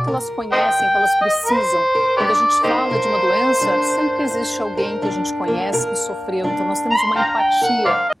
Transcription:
0.08 0.73 C3 medium
0.08 1.95 A#4 medium
0.52 0.59 C5 medium
0.52 0.61 D#5 medium
0.52 1.19 G5 loud
0.79 1.44 G3 medium
1.21 1.33 D#5 medium
1.46 2.14 G2 medium
1.46 2.14 C5 medium
1.95 2.91 A#4 medium
2.17 2.85 G3 medium
2.17 3.61 D4 medium
2.17 2.25 G4 medium
2.17 2.25 B4 medium
2.17 2.60 D5 medium
2.63 5.47 A#3 medium
2.63 2.72 D#4 medium
2.63 2.71 G4 medium
2.63 4.97 C5 medium
2.90 3.56 C3 medium
2.90 4.76 A#4 medium
3.61 4.27 G3 medium
3.61 5.02 D4 medium
4.31 4.97 G2 medium
4.77 5.70 A#4 medium
5.02 5.68 G3 medium
5.02 6.43 D4 medium
5.48 8.13 A#3 medium
5.73 6.38 C3 medium
5.73 7.61 A#4 medium
6.44 7.09 G3 medium
6.44 8.13 D4 medium
6.91 7.14 C6 loud
7.15 7.80 G2 medium
7.15 7.23 F5 medium
7.15 7.23 G5 medium
7.15 7.42 A#5 medium
7.40 7.62 G5 medium
7.62 8.13 A#4 medium
7.62 7.84 F#5 medium
7.85 8.13 G3 medium
7.85 7.94 C5 medium
7.85 7.91 D5 medium
7.85 8.08 F5 medium
8.10 8.13 D#5 medium

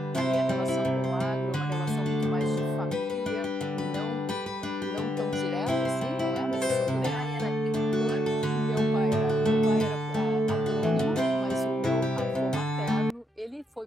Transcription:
0.00 0.15 D3 medium
0.00 0.14 G3 medium
0.00 0.13 D4 medium
0.00 0.13 G4 medium
0.00 0.13 B4 medium
0.15 0.84 C3 medium
0.15 0.48 G3 medium
0.15 0.67 E4 medium
0.15 1.52 G4 medium
0.15 0.32 C5 medium
0.33 1.02 C5 medium
0.49 1.19 G3 medium
0.68 1.52 E4 medium
0.85 1.52 C3 medium
1.04 1.52 C5 soft
1.20 1.54 G3 medium
1.54 2.91 D3 medium
1.54 2.90 F#4 medium
1.72 2.40 A4 medium
1.87 2.56 A3 medium
2.06 3.26 D4 medium
2.23 2.91 A2 medium
2.41 2.90 C5 medium
2.57 2.89 A3 medium
2.91 4.28 G3 medium
2.91 3.09 B4 medium
3.10 3.77 B4 medium
3.26 3.93 D4 medium
3.44 4.81 G4 medium
3.61 4.29 D3 medium
3.78 4.27 B4 medium
3.94 4.27 D4 medium
4.29 5.66 G3 medium
4.29 4.45 B4 medium
4.46 5.15 B4 medium
4.63 5.31 D4 medium
4.82 5.65 G4 medium
4.98 5.67 D3 medium
5.17 5.66 B4 medium
5.33 5.65 D4 medium
5.66 6.35 C3 medium
5.66 6.00 G3 medium
5.66 6.18 E4 medium
5.66 7.03 G4 medium
5.66 5.84 C5 medium
5.85 6.52 C5 medium
6.01 7.04 G3 medium
6.19 7.03 E4 medium
6.36 6.69 C3 medium
6.53 6.62 A4 medium
6.62 7.04 C5 soft
6.69 6.87 B2 medium
6.88 7.05 C3 medium
7.04 8.42 D3 medium
7.04 8.26 A4 medium
7.40 8.08 A3 medium
7.74 8.42 A2 medium
7.74 9.12 D4 medium
7.93 9.29 F#4 medium
8.09 8.77 A3 medium
8.26 8.43 A4 medium
8.43 9.79 D3 medium
8.43 9.62 A4 medium
8.77 9.44 A3 medium
9.12 9.80 A2 medium
9.12 9.78 D4 medium
9.29 9.78 F#4 medium
9.45 9.77 A3 medium
9.63 9.80 A4 medium
9.80 10.82 D3 medium
9.80 11.17 A4 medium
10.14 11.15 A3 medium
10.48 11.15 A2 medium
10.48 11.15 D4 medium
10.66 11.15 F#4 medium
10.83 10.99 E3 medium
10.99 11.16 D3 medium
11.16 11.82 C3 medium
11.16 11.49 G3 medium
11.16 11.83 E4 medium
11.16 12.01 G4 medium
11.16 12.52 C5 medium
11.50 12.53 G3 medium
11.84 12.18 C3 medium
11.84 12.51 E4 medium
12.02 12.51 G4 medium
12.18 12.35 B2 medium
12.35 12.53 C3 medium
12.53 13.10 D3 medium
12.53 13.10 A4 medium
12.87 13.10 A3 medium

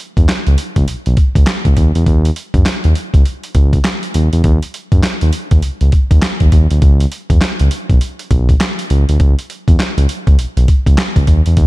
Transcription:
0.17 0.26 E2 medium
0.17 kick medium
0.17 closed hi-hat medium
0.29 snare medium
0.29 clap medium
0.29 closed hi-hat medium
0.47 0.56 C#2 medium
0.47 closed hi-hat soft
0.58 closed hi-hat medium
0.76 0.86 C#2 medium
0.76 kick medium
0.76 closed hi-hat soft
0.88 0.95 B1 soft
0.88 closed hi-hat medium
1.06 1.16 B1 medium
1.06 closed hi-hat soft
1.17 kick medium
1.17 closed hi-hat medium
1.35 1.45 C#2 medium
1.35 kick medium
1.35 closed hi-hat medium
1.46 snare loud
1.46 clap medium
1.46 closed hi-hat medium
1.65 1.75 C#2 loud
1.65 kick medium
1.65 closed hi-hat medium
1.77 1.92 D#2 loud
1.77 kick medium
1.77 closed hi-hat medium
1.95 2.04 E2 medium
1.95 closed hi-hat soft
2.06 2.30 D#2 loud
2.06 kick loud
2.06 closed hi-hat medium
2.25 closed hi-hat medium
2.36 closed hi-hat medium
2.54 2.64 F#2 medium
2.54 kick loud
2.54 closed hi-hat medium
2.66 snare loud
2.66 clap medium
2.66 closed hi-hat medium
2.84 2.94 D#2 medium
2.84 closed hi-hat soft
2.95 closed hi-hat medium
3.14 3.23 C#2 medium
3.14 kick medium
3.14 closed hi-hat soft
3.26 closed hi-hat medium
3.43 closed hi-hat soft
3.55 3.79 C#2 medium
3.55 kick medium
3.55 closed hi-hat medium
3.73 kick medium
3.73 closed hi-hat medium
3.84 snare loud
3.84 clap medium
3.84 closed hi-hat medium
4.03 closed hi-hat medium
4.14 4.29 D#2 medium
4.14 closed hi-hat medium
4.33 4.42 E2 medium
4.33 closed hi-hat soft
4.44 4.59 D#2 loud
4.44 kick loud
4.44 closed hi-hat medium
4.62 closed hi-hat medium
4.74 closed hi-hat medium
4.92 5.01 F#2 medium
4.92 kick medium
4.92 closed hi-hat medium
5.03 snare loud
5.03 clap medium
5.03 closed hi-hat medium
5.21 5.31 D#2 medium
5.21 closed hi-hat soft
5.33 closed hi-hat medium
5.51 5.61 D#2 medium
5.51 kick medium
5.51 closed hi-hat soft
5.62 5.70 C#2 soft
5.62 closed hi-hat medium
5.81 5.90 C#2 medium
5.81 closed hi-hat soft
5.92 kick medium
5.92 closed hi-hat medium
6.11 6.20 D#2 medium
6.11 kick medium
6.11 closed hi-hat medium
6.22 snare loud
6.22 clap medium
6.22 closed hi-hat medium
6.40 6.50 D#2 medium
6.40 kick medium
6.40 closed hi-hat medium
6.52 6.67 D#2 loud
6.52 kick medium
6.52 closed hi-hat medium
6.71 6.80 D2 medium
6.71 closed hi-hat soft
6.82 7.06 C#2 loud
6.82 kick loud
6.82 closed hi-hat medium
7.00 closed hi-hat soft
7.12 closed hi-hat medium
7.30 7.39 E2 medium
7.30 kick loud
7.30 closed hi-hat medium
7.41 snare loud
7.41 clap medium
7.41 closed hi-hat medium
7.59 7.69 C#2 medium
7.59 closed hi-hat soft
7.71 closed hi-hat medium
7.90 7.99 B1 medium
7.90 kick medium
7.90 closed hi-hat soft
8.01 closed hi-hat medium
8.19 closed hi-hat soft
8.31 8.54 B1 medium
8.31 kick medium
8.31 closed hi-hat medium
8.49 kick medium
8.49 closed hi-hat medium
8.60 snare loud
8.60 clap medium
8.60 closed hi-hat medium
8.79 closed hi-hat medium
8.90 9.05 C#2 loud
8.90 closed hi-hat medium
9.09 9.18 D2 medium
9.09 closed hi-hat soft
9.20 9.35 C#2 loud
9.20 kick loud
9.20 closed hi-hat medium
9.39 closed hi-hat medium
9.50 closed hi-hat medium
9.68 9.77 E2 medium
9.68 kick loud
9.68 closed hi-hat medium
9.80 snare medium
9.80 clap medium
9.80 closed hi-hat medium
9.98 10.07 C#2 medium
9.98 closed hi-hat soft
10.09 closed hi-hat medium
10.27 10.36 C#2 medium
10.27 kick medium
10.27 closed hi-hat soft
10.39 10.46 B1 soft
10.39 closed hi-hat medium
10.57 10.66 B1 medium
10.57 closed hi-hat soft
10.68 kick medium
10.68 closed hi-hat medium
10.86 10.96 C#2 medium
10.86 kick medium
10.86 closed hi-hat medium
10.98 snare loud
10.98 clap medium
10.98 closed hi-hat medium
11.16 11.25 C#2 medium
11.16 kick medium
11.16 closed hi-hat medium
11.27 11.42 D#2 medium
11.27 kick medium
11.27 closed hi-hat medium
11.46 11.55 E2 medium
11.46 closed hi-hat soft
11.57 11.67 D#2 loud
11.57 kick loud
11.57 closed hi-hat medium

